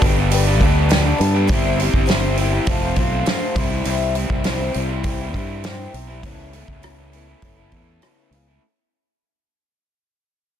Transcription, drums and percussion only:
0.02 kick, open hi-hat
0.31 open hi-hat
0.61 kick, open hi-hat
0.90 snare, open hi-hat
1.21 open hi-hat
1.49 kick, open hi-hat
1.80 open hi-hat
1.94 kick
2.09 snare, open hi-hat
2.37 open hi-hat
2.67 kick, open hi-hat
2.96 kick, open hi-hat
3.26 snare, open hi-hat
3.56 kick, open hi-hat
3.85 open hi-hat
4.15 open hi-hat
4.30 kick
4.44 snare, open hi-hat
4.74 open hi-hat
5.04 kick, open hi-hat
5.34 kick, open hi-hat
5.64 snare, open hi-hat
5.94 open hi-hat
6.23 kick, open hi-hat
6.53 open hi-hat
6.68 kick
6.83 cross-stick, open hi-hat
7.13 open hi-hat
7.42 kick, open hi-hat
7.72 kick, open hi-hat
8.02 cross-stick, open hi-hat
8.32 open hi-hat

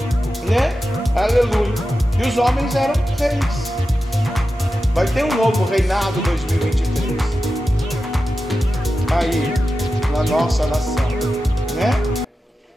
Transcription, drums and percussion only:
0.11 kick, closed hi-hat, shaker
0.23 closed hi-hat, shaker
0.35 open hi-hat, shaker
0.47 clap, closed hi-hat, shaker
0.58 kick, clap, closed hi-hat, shaker
0.71 closed hi-hat
0.82 open hi-hat, shaker
0.94 closed hi-hat, shaker
1.05 kick, closed hi-hat, shaker
1.18 closed hi-hat, shaker
1.29 kick, open hi-hat, shaker
1.42 closed hi-hat, shaker
1.53 kick, clap, closed hi-hat, shaker
1.65 closed hi-hat
1.76 open hi-hat, shaker
1.89 closed hi-hat, shaker
2.00 kick, closed hi-hat, shaker
2.12 closed hi-hat, shaker
2.24 open hi-hat, shaker
2.36 closed hi-hat, shaker
2.47 kick, clap, closed hi-hat, shaker
2.60 closed hi-hat
2.71 open hi-hat, shaker
2.83 closed hi-hat, shaker
2.94 kick, closed hi-hat, shaker
3.07 closed hi-hat, shaker
3.18 kick, open hi-hat, shaker
3.30 closed hi-hat, shaker
3.42 kick, clap, closed hi-hat, shaker
3.54 closed hi-hat
3.65 open hi-hat, shaker
3.78 closed hi-hat, shaker
3.89 kick, closed hi-hat, shaker
4.01 closed hi-hat, shaker
4.12 open hi-hat, shaker
4.25 clap, closed hi-hat, shaker
4.36 kick, clap, closed hi-hat, shaker
4.49 closed hi-hat, shaker
4.60 open hi-hat, shaker
4.72 closed hi-hat, shaker
4.83 kick, closed hi-hat, shaker
4.96 closed hi-hat, shaker
5.07 kick, open hi-hat, shaker
5.19 closed hi-hat, shaker
5.31 clap, closed hi-hat, shaker
5.43 closed hi-hat, shaker
5.54 open hi-hat, shaker
5.67 closed hi-hat, shaker
5.78 kick, closed hi-hat, crash, shaker
5.90 closed hi-hat
6.01 snare, open hi-hat, shaker
6.14 shaker
6.25 kick, clap, closed hi-hat, shaker
6.37 closed hi-hat
6.49 open hi-hat, shaker
6.61 snare, shaker
6.72 kick, closed hi-hat, shaker
6.85 closed hi-hat, shaker
6.96 kick, open hi-hat, shaker
7.09 shaker
7.20 kick, clap, closed hi-hat, shaker
7.32 closed hi-hat
7.43 open hi-hat, shaker
7.56 closed hi-hat, shaker
7.67 kick, closed hi-hat, shaker
7.79 closed hi-hat
7.90 open hi-hat, shaker
8.03 clap, shaker
8.14 kick, clap, closed hi-hat, shaker
8.26 closed hi-hat
8.38 open hi-hat, shaker
8.50 snare, shaker
8.61 kick, closed hi-hat, shaker
8.74 closed hi-hat, shaker
8.85 kick, open hi-hat, shaker
8.98 shaker
9.09 kick, clap, closed hi-hat, shaker
9.21 snare, closed hi-hat
9.32 open hi-hat, shaker
9.45 closed hi-hat, shaker
9.56 kick, closed hi-hat, shaker
9.68 closed hi-hat
9.79 snare, open hi-hat, shaker
9.92 shaker
10.03 kick, clap, closed hi-hat, shaker
10.15 closed hi-hat
10.27 open hi-hat, shaker
10.39 snare, shaker
10.50 kick, closed hi-hat, shaker
10.63 closed hi-hat, shaker
10.74 kick, open hi-hat, shaker
10.87 shaker
10.98 kick, clap, closed hi-hat, shaker
11.10 closed hi-hat
11.21 open hi-hat, shaker
11.34 closed hi-hat, shaker
11.45 kick, closed hi-hat, shaker
11.57 closed hi-hat
11.69 snare, open hi-hat, shaker
11.81 clap, closed hi-hat, shaker
11.92 kick, clap, closed hi-hat, shaker
12.05 closed hi-hat
12.16 open hi-hat, shaker

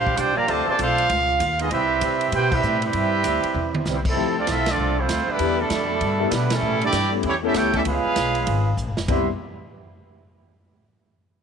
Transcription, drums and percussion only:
0.07 kick
0.17 kick, hi-hat pedal, ride
0.48 kick, ride
0.79 kick, hi-hat pedal, ride
0.98 ride
1.10 kick, ride
1.40 kick, hi-hat pedal, ride
1.59 ride
1.71 kick, ride
2.01 kick, hi-hat pedal, ride
2.21 ride
2.32 kick, ride
2.52 kick, crash
2.63 hi-hat pedal
2.82 ride
2.93 kick, ride
3.24 kick, hi-hat pedal, ride
3.43 ride
3.55 mid tom
3.75 high tom
3.85 snare, hi-hat pedal
4.05 kick, crash
4.17 kick
4.47 kick, snare, hi-hat pedal, ride
4.66 snare, ride
5.09 kick, snare, hi-hat pedal, ride
5.39 kick, ride
5.70 kick, snare, hi-hat pedal, ride
6.01 kick, ride
6.31 kick, snare, hi-hat pedal, ride
6.50 snare, ride
6.81 ride
6.93 kick, snare, hi-hat pedal, ride
7.23 kick, ride
7.54 kick, snare, hi-hat pedal, ride
7.73 kick, ride
7.85 kick, ride
8.16 kick, snare, hi-hat pedal, ride
8.35 ride
8.47 kick, ride
8.78 hi-hat pedal
8.97 snare
9.08 kick, floor tom, ride bell

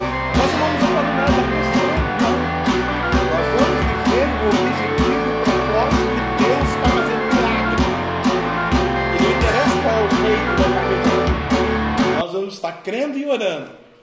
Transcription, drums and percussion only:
0.34 kick, snare, crash
0.80 snare, tambourine, crash
1.27 kick, snare, crash
1.72 snare, tambourine, crash
1.97 kick
2.19 snare, crash
2.64 snare, tambourine, crash
3.12 kick, snare, crash
3.57 snare, tambourine, crash
3.82 kick
4.05 snare, crash
4.51 snare, tambourine, crash
4.98 kick, snare, crash
5.44 snare, tambourine, crash
5.91 kick, snare, crash
6.37 snare, tambourine, crash
6.61 kick
6.85 kick, snare, crash
7.31 snare, tambourine, crash
7.77 kick, snare, crash
8.23 snare, tambourine, crash
8.71 kick, snare, crash
9.16 snare, tambourine, crash
9.41 kick, crash
9.65 snare, crash
10.09 snare, tambourine, crash
10.57 kick, snare, crash
11.02 snare, tambourine, crash
11.27 kick
11.50 snare, crash
11.97 snare, tambourine, crash

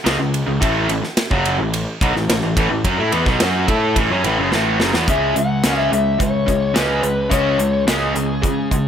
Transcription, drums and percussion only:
0.06 snare, ride
0.34 ride
0.62 kick, ride
0.89 ride
1.04 snare
1.17 snare, ride
1.31 kick
1.45 ride
1.74 ride
2.01 kick, ride
2.16 snare
2.30 snare, ride
2.57 kick, ride
2.85 kick, ride
3.12 ride
3.26 kick, snare
3.40 snare, ride
3.68 kick, ride
3.96 kick, ride
4.24 ride
4.52 snare
4.80 snare
4.93 snare
5.08 kick, closed hi-hat
5.36 closed hi-hat
5.64 snare, closed hi-hat
5.93 closed hi-hat
6.20 kick, closed hi-hat
6.48 kick, closed hi-hat
6.76 snare, closed hi-hat
7.03 closed hi-hat
7.31 kick, closed hi-hat
7.59 closed hi-hat
7.88 snare, closed hi-hat
8.16 closed hi-hat
8.43 kick, closed hi-hat
8.71 kick, closed hi-hat

